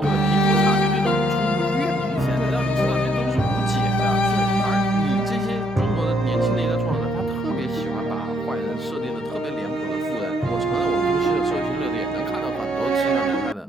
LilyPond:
<<
  \new Staff \with { instrumentName = "Violin" } { \time 3/4 \key ees \major \tempo 4 = 53 g'4 f'4 ees'4 | g'2 c''4 | bes'2 ees''4 | f''4 dis''4 des''4 | }
  \new Staff \with { instrumentName = "Violin" } { \time 3/4 \key ees \major g''4 f''4 ees''4 | g''2 r4 | bes'8 g'8 bes'2 | aes'2 fis'4 | }
  \new Staff \with { instrumentName = "Grand piano" } { \time 3/4 \key ees \major d,8 <bes f' bes'>8 <bes f' bes'>8 <bes f' bes'>8 c,8 <g g' c''>8 | bes,,8 <g g' ees''>8 <g g' ees''>8 <g g' ees''>8 bes,,8 <bes f' d''>8 | ees,16 bes,16 g16 ees'16 ees''16 g'16 ees''16 g'16 ees''16 g'16 ees''16 ees'16 | b,,16 fis,16 fis16 dis'16 dis''16 fis'16 dis''16 fis'16 dis''16 fis'16 dis''16 dis'16 | }
  \new Staff \with { instrumentName = "Cello" } { \time 3/4 \key ees \major g4 f4 ees4 | g2 c'4 | bes2 ees'4 | f'4 dis'4 des'4 | }
>>